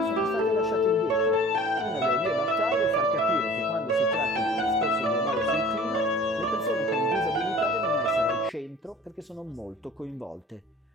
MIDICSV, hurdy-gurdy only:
0, 0, Header, 1, 2, 480
1, 0, Start_track
1, 0, Tempo, 464037
1, 403, Time_signature, 6, 3, 24, 8
1, 8783, End_track
2, 0, Start_track
2, 0, Title_t, "Hurdy-gurdy"
2, 0, Program_c, 0, 110
2, 0, Note_on_c, 0, 64, 74
2, 179, Note_off_c, 0, 64, 0
2, 179, Note_on_c, 0, 67, 81
2, 422, Note_off_c, 0, 67, 0
2, 422, Note_on_c, 0, 69, 89
2, 1157, Note_on_c, 0, 73, 77
2, 1259, Note_off_c, 0, 73, 0
2, 1377, Note_off_c, 0, 69, 0
2, 1384, Note_on_c, 0, 81, 80
2, 1628, Note_off_c, 0, 81, 0
2, 1628, Note_on_c, 0, 79, 77
2, 1864, Note_off_c, 0, 79, 0
2, 1864, Note_on_c, 0, 78, 80
2, 2113, Note_off_c, 0, 78, 0
2, 2113, Note_on_c, 0, 76, 83
2, 2336, Note_on_c, 0, 74, 84
2, 2343, Note_off_c, 0, 76, 0
2, 2593, Note_off_c, 0, 74, 0
2, 2593, Note_on_c, 0, 76, 84
2, 2828, Note_off_c, 0, 76, 0
2, 2828, Note_on_c, 0, 73, 76
2, 3068, Note_off_c, 0, 73, 0
2, 3068, Note_on_c, 0, 74, 74
2, 3292, Note_off_c, 0, 74, 0
2, 3292, Note_on_c, 0, 76, 88
2, 3796, Note_off_c, 0, 76, 0
2, 4030, Note_on_c, 0, 73, 89
2, 4276, Note_off_c, 0, 73, 0
2, 4276, Note_on_c, 0, 81, 90
2, 4514, Note_off_c, 0, 81, 0
2, 4514, Note_on_c, 0, 79, 85
2, 4753, Note_off_c, 0, 79, 0
2, 4753, Note_on_c, 0, 78, 91
2, 4997, Note_off_c, 0, 78, 0
2, 4997, Note_on_c, 0, 76, 85
2, 5230, Note_off_c, 0, 76, 0
2, 5230, Note_on_c, 0, 74, 85
2, 5470, Note_off_c, 0, 74, 0
2, 5470, Note_on_c, 0, 73, 87
2, 5508, Note_on_c, 0, 71, 77
2, 5522, Note_off_c, 0, 73, 0
2, 5596, Note_off_c, 0, 71, 0
2, 5596, Note_on_c, 0, 73, 95
2, 5726, Note_off_c, 0, 73, 0
2, 5726, Note_on_c, 0, 76, 81
2, 5970, Note_off_c, 0, 76, 0
2, 5970, Note_on_c, 0, 74, 79
2, 6202, Note_off_c, 0, 74, 0
2, 6202, Note_on_c, 0, 73, 89
2, 6699, Note_off_c, 0, 73, 0
2, 6699, Note_on_c, 0, 74, 78
2, 6840, Note_off_c, 0, 74, 0
2, 6840, Note_on_c, 0, 74, 53
2, 6927, Note_off_c, 0, 74, 0
2, 6927, Note_on_c, 0, 73, 76
2, 7162, Note_off_c, 0, 73, 0
2, 7162, Note_on_c, 0, 81, 72
2, 7395, Note_off_c, 0, 81, 0
2, 7395, Note_on_c, 0, 79, 74
2, 7659, Note_off_c, 0, 79, 0
2, 7659, Note_on_c, 0, 78, 82
2, 7884, Note_off_c, 0, 78, 0
2, 7884, Note_on_c, 0, 76, 76
2, 8118, Note_off_c, 0, 76, 0
2, 8118, Note_on_c, 0, 74, 74
2, 8358, Note_off_c, 0, 74, 0
2, 8358, Note_on_c, 0, 76, 86
2, 8584, Note_off_c, 0, 76, 0
2, 8584, Note_on_c, 0, 73, 66
2, 8783, Note_off_c, 0, 73, 0
2, 8783, End_track
0, 0, End_of_file